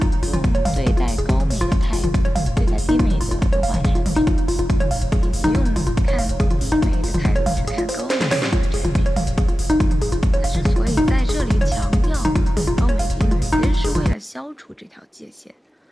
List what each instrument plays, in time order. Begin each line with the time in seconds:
0.01 synth arpeggio sound F4, kick, closed hi-hat
0.12 sub bass F1, closed hi-hat
0.23 sub bass F1, synth arpeggio sound F4, open hi-hat
0.33 sub bass F1, synth arpeggio sound F4, closed hi-hat, mid tom
0.44 kick, closed hi-hat
0.55 sub bass F1, synth arpeggio sound C#5, closed hi-hat
0.65 sub bass F1, synth arpeggio sound F5, mid tom, open hi-hat
0.76 sub bass F1, closed hi-hat
0.87 synth arpeggio sound G#4, kick, closed hi-hat
0.97 sub bass F1, synth arpeggio sound F4, closed hi-hat
1.08 sub bass F1, open hi-hat
1.19 sub bass F1, synth arpeggio sound G#4, closed hi-hat
1.29 synth arpeggio sound G4, kick, closed hi-hat
1.40 sub bass F1, closed hi-hat, mid tom
1.50 sub bass F1, synth arpeggio sound C#5, open hi-hat
1.61 sub bass F1, synth arpeggio sound F4, closed hi-hat
1.72 synth arpeggio sound F4, kick, closed hi-hat
1.82 sub bass F1, closed hi-hat
1.93 sub bass F1, synth arpeggio sound F4, open hi-hat
2.04 sub bass F1, synth arpeggio sound F4, closed hi-hat, mid tom
2.14 kick, closed hi-hat
2.25 sub bass F1, synth arpeggio sound C#5, closed hi-hat
2.36 sub bass F1, synth arpeggio sound F5, mid tom, open hi-hat
2.46 sub bass F1, closed hi-hat
2.57 synth arpeggio sound G#4, kick, closed hi-hat
2.68 sub bass F1, synth arpeggio sound F4, closed hi-hat
2.78 sub bass F1, open hi-hat
2.89 sub bass F1, synth arpeggio sound D#4, closed hi-hat
2.99 synth arpeggio sound F4, kick, closed hi-hat
3.10 sub bass F1, closed hi-hat, mid tom
3.21 sub bass F1, synth arpeggio sound F4, open hi-hat
3.31 sub bass F1, synth arpeggio sound F4, closed hi-hat
3.42 kick, closed hi-hat
3.53 sub bass F1, synth arpeggio sound C#5, closed hi-hat
3.63 sub bass F1, synth arpeggio sound F5, open hi-hat
3.74 sub bass F1, closed hi-hat, mid tom
3.85 synth arpeggio sound G#4, kick, closed hi-hat
3.95 sub bass F1, synth arpeggio sound F4, closed hi-hat
4.06 sub bass F1, mid tom, open hi-hat
4.16 sub bass F1, synth arpeggio sound D#4, closed hi-hat
4.27 synth arpeggio sound F4, kick, closed hi-hat
4.38 sub bass F1, closed hi-hat
4.48 sub bass F1, synth arpeggio sound F4, open hi-hat
4.59 sub bass F1, synth arpeggio sound F4, closed hi-hat
4.70 kick, closed hi-hat
4.80 sub bass F1, synth arpeggio sound C#5, closed hi-hat, mid tom
4.91 sub bass F1, synth arpeggio sound F5, open hi-hat
5.02 sub bass F1, closed hi-hat
5.12 synth arpeggio sound G#4, kick, closed hi-hat
5.23 sub bass F1, synth arpeggio sound F4, closed hi-hat
5.33 sub bass F1, open hi-hat
5.44 sub bass F1, synth arpeggio sound D#4, closed hi-hat, mid tom
5.55 kick, closed hi-hat
5.65 sub bass F1, closed hi-hat
5.76 sub bass F1, synth arpeggio sound F4, mid tom, open hi-hat
5.87 sub bass F1, synth arpeggio sound F4, closed hi-hat
5.97 kick, closed hi-hat
6.08 sub bass F1, synth arpeggio sound C#5, closed hi-hat
6.19 sub bass F1, synth arpeggio sound F5, open hi-hat
6.29 sub bass F1, closed hi-hat
6.40 synth arpeggio sound G#4, kick, closed hi-hat
6.50 sub bass F1, synth arpeggio sound F4, closed hi-hat, mid tom
6.61 sub bass F1, open hi-hat
6.72 sub bass F1, synth arpeggio sound D#4, closed hi-hat
6.82 kick, closed hi-hat
6.93 sub bass F1, closed hi-hat
7.04 sub bass F1, synth arpeggio sound F4, open hi-hat
7.14 sub bass F1, synth arpeggio sound F4, closed hi-hat, mid tom
7.25 kick, closed hi-hat
7.36 sub bass F1, synth arpeggio sound C#5, closed hi-hat
7.46 sub bass F1, synth arpeggio sound F5, mid tom, open hi-hat
7.57 sub bass F1, closed hi-hat
7.67 synth arpeggio sound G#4, closed hi-hat
7.78 synth arpeggio sound F4, closed hi-hat
7.89 synth arpeggio sound C5, open hi-hat
7.99 synth arpeggio sound C#5, closed hi-hat
8.10 synth arpeggio sound C5, snare, closed hi-hat
8.21 snare, closed hi-hat, mid tom
8.31 synth arpeggio sound C#5, snare, mid tom, open hi-hat
8.42 synth arpeggio sound G4, snare, closed hi-hat
8.53 synth arpeggio sound F4, kick, closed hi-hat
8.63 sub bass F1, closed hi-hat
8.74 sub bass F1, synth arpeggio sound G#4, open hi-hat
8.85 sub bass F1, synth arpeggio sound F4, closed hi-hat, mid tom
8.95 kick, closed hi-hat
9.06 sub bass F1, synth arpeggio sound C#5, closed hi-hat
9.16 sub bass F1, synth arpeggio sound F5, mid tom, open hi-hat
9.27 sub bass F1, closed hi-hat
9.38 synth arpeggio sound G#4, kick, closed hi-hat
9.48 sub bass F1, synth arpeggio sound F4, closed hi-hat
9.59 sub bass F1, open hi-hat
9.70 sub bass F1, synth arpeggio sound D#4, closed hi-hat
9.80 synth arpeggio sound F4, kick, closed hi-hat
9.91 sub bass F1, closed hi-hat, mid tom
10.02 sub bass F1, synth arpeggio sound G#4, open hi-hat
10.12 sub bass F1, synth arpeggio sound F4, closed hi-hat
10.23 kick, closed hi-hat
10.33 sub bass F1, synth arpeggio sound C#5, closed hi-hat
10.44 sub bass F1, synth arpeggio sound F5, open hi-hat
10.55 sub bass F1, closed hi-hat, mid tom
10.65 synth arpeggio sound G#4, kick, closed hi-hat
10.76 sub bass F1, synth arpeggio sound F4, closed hi-hat
10.87 sub bass F1, mid tom, open hi-hat
10.97 sub bass F1, synth arpeggio sound D#4, closed hi-hat
11.08 synth arpeggio sound F4, kick, closed hi-hat
11.19 sub bass F1, closed hi-hat
11.29 sub bass F1, synth arpeggio sound G#4, open hi-hat
11.40 sub bass F1, synth arpeggio sound F4, closed hi-hat
11.50 kick, closed hi-hat
11.61 sub bass F1, synth arpeggio sound C#5, closed hi-hat, mid tom
11.72 sub bass F1, synth arpeggio sound F5, open hi-hat
11.82 sub bass F1, closed hi-hat
11.93 synth arpeggio sound G#4, kick, closed hi-hat
12.04 sub bass F1, synth arpeggio sound F4, closed hi-hat
12.14 sub bass F1, open hi-hat
12.25 sub bass F1, synth arpeggio sound D#4, closed hi-hat, mid tom
12.35 synth arpeggio sound F4, kick, closed hi-hat
12.46 sub bass F1, closed hi-hat
12.57 sub bass F1, synth arpeggio sound G#4, mid tom, open hi-hat
12.67 sub bass F1, synth arpeggio sound F4, closed hi-hat
12.78 kick, closed hi-hat
12.89 sub bass F1, synth arpeggio sound C#5, closed hi-hat
12.99 sub bass F1, synth arpeggio sound F5, open hi-hat
13.10 sub bass F1, closed hi-hat
13.21 synth arpeggio sound G#4, kick, closed hi-hat
13.31 sub bass F1, synth arpeggio sound F4, closed hi-hat, mid tom
13.42 sub bass F1, open hi-hat
13.53 sub bass F1, synth arpeggio sound D#4, closed hi-hat
13.63 synth arpeggio sound F4, kick, closed hi-hat
13.74 sub bass F1, closed hi-hat
13.84 sub bass F1, synth arpeggio sound G#4, open hi-hat
13.95 sub bass F1, synth arpeggio sound F4, closed hi-hat, mid tom
14.06 kick, closed hi-hat